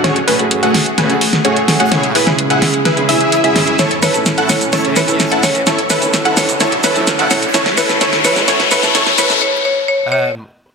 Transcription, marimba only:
4.03 C#5
4.49 C#5
4.97 C#5
5.43 C#5
5.90 C#5
6.37 C#5
6.84 C#5
7.31 C#5
7.78 C#5
8.24 C#5
8.71 C#5
9.18 C#5
9.42 C#5
9.65 C#5
9.88 C#5
10.12 C#5

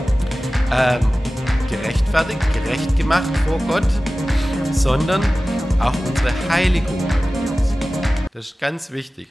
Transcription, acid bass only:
0.08 C3
0.20 F3
0.32 C3
0.43 C3
0.55 C4
0.67 C4
0.78 C3
0.90 C3
1.02 C3
1.14 F3
1.25 C3
1.37 C3
1.49 C4
1.60 C4
1.72 G3
1.84 C3
1.96 D#3
2.07 G#3
2.19 D#3
2.31 D#3
2.42 D#4
2.54 D#4
2.66 D#3
2.78 D#3
2.89 D#3
3.01 G#3
3.13 D#3
3.24 D#3
3.36 D#4
3.48 D#4
3.60 A#3
3.71 D#3
3.83 D#3
3.95 G#3
4.07 D#3
4.18 D#3
4.30 D#4
4.42 D#4
4.53 D#3
4.65 D#3
4.77 D#3
4.89 G#3
5.00 D#3
5.12 D#3
5.24 D#4
5.35 D#4
5.47 A#3
5.59 D#3
5.71 D#3
5.82 G#3
5.94 D#3
6.06 D#3
6.17 D#4
6.29 D#4
6.41 D#3
6.53 D#3
6.64 D#3
6.76 G#3
6.88 D#3
6.99 D#3
7.11 D#4
7.23 D#4
7.35 A#3
7.46 D#3
7.58 D#3
7.70 G#3
7.81 D#3
7.93 D#3
8.05 D#4
8.17 D#4

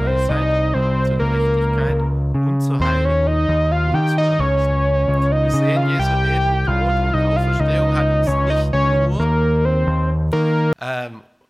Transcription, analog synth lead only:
0.07 C5
0.29 D#5
0.74 C5
1.19 A#4
2.81 C5
3.04 C#5
3.27 D#5
3.71 F5
3.94 G5
4.18 D#5
4.40 C#5
5.32 D#5
5.76 F5
5.99 G5
6.67 F5
7.13 D#5
7.36 F5
7.59 D#5
8.27 C#5
8.50 D#5
8.73 C#5
9.20 A#4
9.65 C5
10.33 A#4

